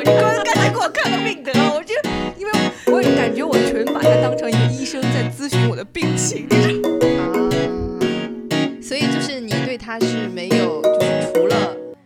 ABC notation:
X:1
M:4/4
L:1/8
Q:"Swing" 1/4=120
K:B
V:1 name="Kalimba"
[DGBd]2 z6 | z3 [B,FGB] [CFAc]2 [CFAc] [=D=d] | [DABd]2 z6 | [F,D]2 [B,G] [Ec] [EB] [B,G]3 |
[A,F]6 z2 | [A,F]2 [DA] [Fd] [Fc] [DB]3 |]
V:2 name="Steel-string acoustic guitar"
[B,,D,F,B,DG] z [B,,D,F,B,DG] z [D,A,C=GA] z [D,A,CGA] z | [G,,D,F,B,DG] z [G,,D,F,B,DG] z [F,,C,E,A,CF] z [F,,C,E,A,CF] z | [B,,F,A,DF] z [B,,F,A,DF] z [B,,F,A,DF] z [B,,F,A,DF] z | [B,,F,A,DF] z [B,,F,A,DF] z [C,E,B,CG] z [C,E,B,CG] z |
[D,F,CDA] z [D,F,CDA] z [C,E,A,CF] z [C,E,A,CF] z | [B,,F,A,DF] z [B,,F,A,DF] z [G,,D,F,B,DG] z [G,,D,F,B,DG] z |]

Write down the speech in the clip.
你干干脆给我看个病得了。我就因为我感觉我纯把他当成一个医生在咨询我的病情，你知道？啊，所以就是你对他是没有，就是除了